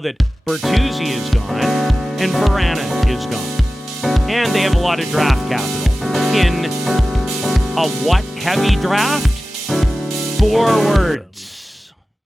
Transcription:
0.20 kick
0.48 open hi-hat
0.63 grand piano D3 A3 B3 C#4 F#4
0.77 kick
1.05 open hi-hat
1.33 kick
1.48 grand piano D3 A3 B3 C#4 F#4
1.61 grand piano D3 A3 B3 C#4 F#4, open hi-hat
1.90 kick
2.18 open hi-hat
2.33 grand piano D3 A3 B3 C#4 F#4
2.47 kick
2.62 kick
2.75 open hi-hat
2.89 grand piano D3 A3 B3 C#4 F#4
3.03 kick
3.31 open hi-hat
3.59 kick
3.88 open hi-hat
4.03 grand piano D3 A3 B3 C#4 F#4
4.16 kick
4.44 grand piano D3 G3 A3 B3 F#4, open hi-hat
4.73 kick
5.01 open hi-hat
5.16 grand piano D3 G3 A3 B3 F#4
5.30 kick
5.58 open hi-hat
5.86 kick
6.01 grand piano D3 G3 A3 B3 F#4
6.13 grand piano D3 G3 A3 B3 F#4, open hi-hat
6.43 kick
6.71 open hi-hat
6.86 grand piano D3 G3 A3 B3 F#4
6.99 kick
7.15 kick
7.27 open hi-hat
7.42 grand piano D3 G3 A3 B3 F#4
7.56 kick
7.84 open hi-hat
8.12 kick
8.40 open hi-hat
8.55 grand piano D3 G3 A3 B3 G4
8.69 kick
8.97 open hi-hat
9.25 kick
9.54 open hi-hat
9.69 grand piano D3 F#3 A3 C#4 E4
9.83 kick
10.11 open hi-hat
10.39 kick
10.54 grand piano D3 F#3 A3 C#4 E4
10.67 grand piano D3 F#3 A3 C#4 E4, open hi-hat
10.96 kick

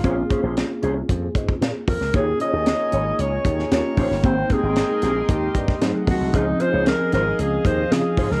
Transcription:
Already playing: alto saxophone F4
0.03 slap bass A#1, tine electric piano A#3 C4 C#4 F4 G#4, clean electric guitar C#4 G#4 C5, kick, closed hi-hat
0.17 muted clean electric guitar stroke
0.30 clean electric guitar C#4 G#4 C5, kick, closed hi-hat
0.43 slap bass A#1, clean electric guitar C#4 G#4 C5
0.56 muted clean electric guitar stroke, snare, closed hi-hat
0.70 muted clean electric guitar stroke
0.82 slap bass C2, clean electric guitar C#4 G#4 C5, closed hi-hat
0.96 muted clean electric guitar stroke
1.09 slap bass F2, muted clean electric guitar stroke, kick, closed hi-hat
1.22 muted clean electric guitar stroke
1.35 slap bass G#2, kick, closed hi-hat
1.48 muted clean electric guitar stroke, kick
1.61 slap bass A#2, muted clean electric guitar stroke, snare, closed hi-hat
1.74 muted clean electric guitar stroke
1.88 slap bass F2, alto saxophone A#4, kick, open hi-hat
2.01 slap bass C#2, muted clean electric guitar stroke, snare
2.13 slap bass D#2, tine electric piano A#3 C#4 D#4 F4 G#4, clean electric guitar D#4 G#4 C#5, alto saxophone G#4, analog synth pad A#4 C#5 D#5 G#5, kick, closed hi-hat
2.27 muted clean electric guitar stroke
2.40 clean electric guitar D#4 G#4 C#5, alto saxophone D#5, closed hi-hat
2.53 slap bass D#2, clean electric guitar D#4 G#4 D#5
2.66 muted clean electric guitar stroke, snare, closed hi-hat
2.79 muted clean electric guitar stroke
2.92 slap bass G#1, clean electric guitar D#4 G#4 C#5, closed hi-hat
3.05 muted clean electric guitar stroke
3.18 slap bass C#2, alto saxophone C#5, muted clean electric guitar stroke, closed hi-hat
3.32 muted clean electric guitar stroke
3.45 slap bass D#2, kick, closed hi-hat
3.58 muted clean electric guitar stroke, snare
3.71 slap bass D#2, tine electric piano A#3 C#4 D#4 F4 G4, analog synth pad A#4 F5 G5, alto saxophone C#5, muted clean electric guitar stroke, snare, closed hi-hat
3.84 muted clean electric guitar stroke
3.97 slap bass A#1, clean electric guitar C#4 G4 C5, kick, open hi-hat
4.11 slap bass G1, muted clean electric guitar stroke, snare
4.23 slap bass G#1, tine electric piano G#3 A#3 C4 D#4 G5, clean electric guitar A#3 C4 G4, analog synth pad A#4 D#5 C6, alto saxophone C5, kick, closed hi-hat
4.50 clean electric guitar A#3 C4 G4, alto saxophone G#4, kick, closed hi-hat
4.63 slap bass G#1, clean electric guitar A#3 C4 G4
4.76 muted clean electric guitar stroke, snare, closed hi-hat
4.89 muted clean electric guitar stroke
5.02 slap bass A#1, clean electric guitar A#3 C4 G4, snare, closed hi-hat
5.15 muted clean electric guitar stroke
5.28 slap bass D#2, alto saxophone G4, muted clean electric guitar stroke, kick, closed hi-hat
5.42 muted clean electric guitar stroke
5.55 slap bass G2, kick, closed hi-hat
5.68 muted clean electric guitar stroke, kick, snare
5.81 slap bass G#2, tine electric piano F#3 A3 C4 D#4 G#4, analog synth pad A3 F#5, muted clean electric guitar stroke, snare, closed hi-hat
5.94 muted clean electric guitar stroke
6.07 slap bass D#2, alto saxophone F#4, kick, open hi-hat
6.20 slap bass C2, muted clean electric guitar stroke
6.33 slap bass C#2, tine electric piano F3 C4 C#4 D#4 G#4, clean electric guitar D#4 F4 C5, alto saxophone D#4, analog synth pad G#4 D#5 F5, kick, closed hi-hat
6.47 muted clean electric guitar stroke
6.60 clean electric guitar D#4 F4 C5, alto saxophone C5, closed hi-hat
6.73 slap bass C#2, clean electric guitar D#4 F4 C#5
6.86 alto saxophone A#4, muted clean electric guitar stroke, snare, closed hi-hat
7.00 muted clean electric guitar stroke
7.12 slap bass G#1, clean electric guitar D#4 F4 C5, alto saxophone A#4, snare, closed hi-hat
7.25 muted clean electric guitar stroke
7.39 slap bass C#2, alto saxophone G#4, muted clean electric guitar stroke, closed hi-hat
7.52 muted clean electric guitar stroke
7.65 slap bass D#2, alto saxophone C5, kick, closed hi-hat
7.78 muted clean electric guitar stroke
7.91 slap bass C#3, tine electric piano F3 C4 C#4 D#4 F4, alto saxophone G#4, muted clean electric guitar stroke, snare, closed hi-hat
8.05 muted clean electric guitar stroke
8.17 slap bass G#2, clean electric guitar D#4 F4 C5, alto saxophone G#4, kick, open hi-hat
8.31 slap bass C#2, alto saxophone A#4, muted clean electric guitar stroke, snare

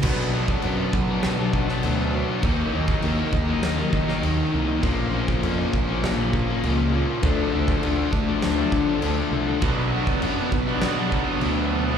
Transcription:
0.02 picked electric bass B1, distorted electric guitar B2 F#3 B3 D4, kick, crash
0.33 distorted electric guitar B2 F#3 B3 D4
0.48 kick
0.62 picked electric bass F#2, distorted electric guitar B2 F#3 B3 D4, crash
0.78 distorted electric guitar F#3 B3 D4
0.93 picked electric bass B1, muted distorted electric guitar stroke, kick
1.09 distorted electric guitar F#3 B3 D4
1.23 picked electric bass B1, snare, crash
1.39 distorted electric guitar F#3 B3 D4
1.53 kick
1.68 distorted electric guitar F#3 B3 D4, snare
1.83 picked electric bass D2, distorted electric guitar B2 F#3 B3 D4, crash
1.99 distorted electric guitar F#3 B3 D4
2.13 distorted electric guitar B2 F#3 B3 D4
2.29 distorted electric guitar F#3 B3 D4
2.43 picked electric bass D#2, distorted electric guitar D#3 F#3 A#3 D#4, kick, crash
2.73 picked electric bass D#2, distorted electric guitar D#3 F#3 A#3 D#4
2.88 kick
3.02 picked electric bass D#2, distorted electric guitar D#3 F#3 A#3 D#4, crash
3.18 distorted electric guitar F#3 A#3 D#4
3.33 picked electric bass D#2, muted distorted electric guitar stroke, kick
3.47 distorted electric guitar F#3 A#3 D#4
3.62 picked electric bass D#2, snare, crash
3.77 distorted electric guitar F#3 A#3 D#4
3.93 picked electric bass D#3, kick
4.07 distorted electric guitar F#3 A#3 D#4, snare
4.21 picked electric bass D#2, distorted electric guitar D#3 F#3 A#3 D#4, crash
4.37 distorted electric guitar F#3 A#3 D#4
4.52 picked electric bass C2, distorted electric guitar D#3 F#3 A#3 D#4
4.67 distorted electric guitar F#3 A#3 D#4
4.82 picked electric bass A#1, distorted electric guitar A#2 F3 A#3 C#4, kick, crash
5.12 distorted electric guitar A#2 F3 A#3 C#4
5.28 kick
5.42 picked electric bass F2, distorted electric guitar A#2 F3 A#3 C#4, crash
5.57 distorted electric guitar F3 A#3 C#4
5.73 picked electric bass A#1, muted distorted electric guitar stroke, kick
5.88 distorted electric guitar F3 A#3 C#4
6.03 picked electric bass A#1, snare, crash
6.18 distorted electric guitar F3 A#3 C#4
6.33 kick
6.48 distorted electric guitar F3 A#3 C#4
6.63 picked electric bass C#2, distorted electric guitar A#2 F3 A#3 C#4, crash
6.78 distorted electric guitar F3 A#3 C#4
6.92 distorted electric guitar A#2 F3 A#3 C#4
7.07 distorted electric guitar F3 A#3 C#4
7.22 picked electric bass D2, distorted electric guitar D3 F3 A3 D4, kick, crash
7.53 picked electric bass D2, distorted electric guitar D3 F3 A3 D4
7.68 kick
7.82 picked electric bass D2, distorted electric guitar D3 F3 A3 D4, crash
7.97 distorted electric guitar F3 A3 D4
8.12 picked electric bass D2, muted distorted electric guitar stroke, kick
8.27 distorted electric guitar F3 A3 D4
8.42 picked electric bass D2, snare, crash
8.57 distorted electric guitar F3 A3 D4
8.72 picked electric bass D3, kick
8.87 distorted electric guitar F3 A3 D4
9.02 picked electric bass D2, distorted electric guitar D3 F3 A3 D4, crash
9.17 distorted electric guitar F3 A3 D4
9.31 picked electric bass C2, distorted electric guitar D3 F3 A3 D4
9.46 distorted electric guitar F3 A3 D4
9.61 picked electric bass B1, distorted electric guitar B2 F#3 B3 D4, overdriven electric guitar F#4, kick, crash
9.92 distorted electric guitar B2 F#3 B3 D4, overdriven electric guitar F#4
10.07 kick
10.21 picked electric bass F#2, distorted electric guitar B2 F#3 B3 D4, overdriven electric guitar F#4, crash
10.36 distorted electric guitar F#3 B3 D4, overdriven electric guitar F#4
10.52 picked electric bass B1, muted distorted electric guitar stroke, muted overdriven electric guitar stroke, kick
10.67 distorted electric guitar F#3 B3 D4, overdriven electric guitar F#4
10.81 picked electric bass B1, snare, crash
10.97 distorted electric guitar F#3 B3 D4, overdriven electric guitar F#4
11.12 overdriven electric guitar F#3 B3 D4 F#4, kick
11.27 distorted electric guitar F#3 B3 D4
11.41 picked electric bass D2, distorted electric guitar B2 F#3 B3 D4, crash
11.46 overdriven electric guitar F#4
11.57 distorted electric guitar F#3 B3 D4, overdriven electric guitar F#4
11.71 distorted electric guitar B2 F#3 B3 D4
11.87 distorted electric guitar F#3 B3 D4, overdriven electric guitar F#4

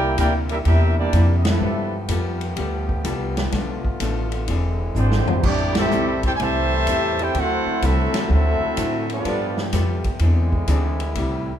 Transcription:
Already playing: upright bass C2, trombone section A#2 D3 A#3 C4 E4 G4, trumpet section E4 A#4 D5 G5
0.17 upright bass D2, hollow-body jazz guitar C3 A#3 D4 E4, trombone section A#3 E4 G4, trumpet section E4 A#4 D5 G5, kick, hi-hat pedal, ride
0.49 trombone section G3 A#3 E4, trumpet section D4 G4 A#4 E5, ride
0.65 upright bass E2, hollow-body jazz guitar C3 A#3 D4 E4, trombone section G3 A#3 E4, trumpet section D4 G4 A#4 E5, kick, ride
0.99 trombone section G3 A#3 D4, trumpet section A#3 E4 G4 D5
1.13 upright bass F2, hollow-body jazz guitar C3 A#3 D4 E4, kick, hi-hat pedal, ride
1.38 trumpet section D#5
1.45 trombone section F3 B3 E4, trumpet section D4 A4 B4 E5, snare, ride
1.60 upright bass G2, trombone section F3 A3 B3 G4, hollow-body jazz guitar G3 B3 F4 A4
2.08 upright bass F2, hollow-body jazz guitar G3 B3 F4 A4, kick, hi-hat pedal, ride
2.41 ride
2.56 upright bass D2, hollow-body jazz guitar G3 B3 F4 A4, kick, ride
2.89 kick
3.04 upright bass C2, hollow-body jazz guitar G3 B3 F4 A4, kick, hi-hat pedal, ride
3.37 snare, ride
3.52 upright bass B1, hollow-body jazz guitar B2 F3 A3 D4, trombone section D3 A3 F4, kick, snare, ride
3.84 muted upright bass stroke, kick
4.00 upright bass A1, hollow-body jazz guitar B2 F3 A3 D4, kick, hi-hat pedal, ride
4.32 ride
4.48 upright bass E1, hollow-body jazz guitar E3 C4 D4 G#4, trombone section G#3 C4 E4, kick, ride
4.95 upright bass G#1, trombone section D3 G#3 C4, hollow-body jazz guitar E3 C4 D4 G#4, trumpet section G#3 D4 G4 C5, hi-hat pedal
5.12 snare
5.27 floor tom
5.43 upright bass A1, hollow-body jazz guitar A2 G3 C4, trombone section G3 A3 C4 D4, trumpet section B3 E4 D5, kick, crash
5.47 hollow-body jazz guitar E4, trumpet section G4
5.75 trombone section G3 C4 E4, trumpet section C4 G4 A4 E5, snare, ride
5.91 upright bass B1, hollow-body jazz guitar A2 G3 C4 E4, hi-hat pedal
6.23 trombone section C4 E4 G4, trumpet section E4 A4 C5 G5, kick, ride
6.36 upright bass C2, hollow-body jazz guitar A2, trumpet section G#5, kick
6.40 trombone section C3 E3 A3, hollow-body jazz guitar G3 C4 E4, trumpet section G4 C5 E5 A5, ride
6.87 upright bass E2, hollow-body jazz guitar A2 G3 C4 E4, kick, hi-hat pedal, ride
7.19 trombone section C4 E4 G4, trumpet section E4 A4 C5 G5, ride
7.34 upright bass D2, hollow-body jazz guitar D3 F#3 C4 E4, trombone section D3 F#3 A3 C4 F#4, trumpet section E4 A4 C5 F#5, kick, ride
7.66 muted upright bass stroke
7.82 upright bass C2, hollow-body jazz guitar D3 F#3 C4 E4, trombone section A3 C4 E4, trumpet section C4 A4 E5, kick, hi-hat pedal, ride
7.86 trumpet section F#4
8.13 muted upright bass stroke, snare, ride
8.30 upright bass D2, hollow-body jazz guitar D3 F#3 C4 E4, trombone section A3 C4 E4, trumpet section C4 F#4 A4 E5, kick
8.61 muted upright bass stroke
8.77 upright bass A2, hollow-body jazz guitar D3 F#3 C4 E4, kick, hi-hat pedal, ride
9.10 trombone section F3 B3 D4, trumpet section B3 F4 A4 D5, ride
9.25 upright bass G2, trombone section F3 A3 B3 G4, hollow-body jazz guitar G3 B3 F4 A4, kick, ride
9.57 snare
9.73 upright bass F2, hollow-body jazz guitar G3 B3 F4 A4, kick, snare, hi-hat pedal, ride
10.04 muted upright bass stroke, kick, ride
10.19 upright bass E2, trombone section D3 G#3 C4 E4, hollow-body jazz guitar E3 C4, kick, ride
10.23 hollow-body jazz guitar D4 G#4
10.52 kick
10.67 upright bass D2, hollow-body jazz guitar E3 C4 D4 G#4, kick, hi-hat pedal, ride
11.00 ride
11.15 upright bass C2, hollow-body jazz guitar A2 G3 C4 E4, trombone section C3 G3 A3, kick, ride

